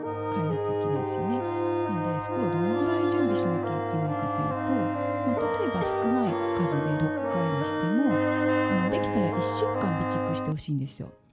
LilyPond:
<<
  \new Staff \with { instrumentName = "Soprano saxophone" } { \time 3/4 \key aes \major \tempo 4 = 68 ees''4 c''4 c''4 | d''4 f''4 f''4 | ees''4 des''4. r8 | c''4 c''4 ees''4 | }
  \new Staff \with { instrumentName = "Alto saxophone" } { \time 3/4 \key aes \major bes'8 aes'8 g'8 f'8 ees'8 f'8~ | f'4. r8 ees'8 d'8 | bes'8 g'8 f'8 ees'8 des'8 ees'8~ | ees'4. r4. | }
  \new Staff \with { instrumentName = "Tenor saxophone" } { \time 3/4 \key aes \major ees'2. | d'8 c'8 bes8 d'8 c'4 | bes4 bes8 r8 bes4 | c'8 c'8 aes8 bes8 c'4 | }
  \new Staff \with { instrumentName = "Bass clarinet" } { \clef bass \time 3/4 \key aes \major aes,2.~ | aes,2. | g,2~ g,8 r8 | aes,2. | }
>>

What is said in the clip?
変えなきゃいけないんですよね。なので袋をどのぐらい準備しなきゃいけないかというと、まあ、例えば少ない数で6回にしても あのできたら1週間備蓄してほしいんですよ。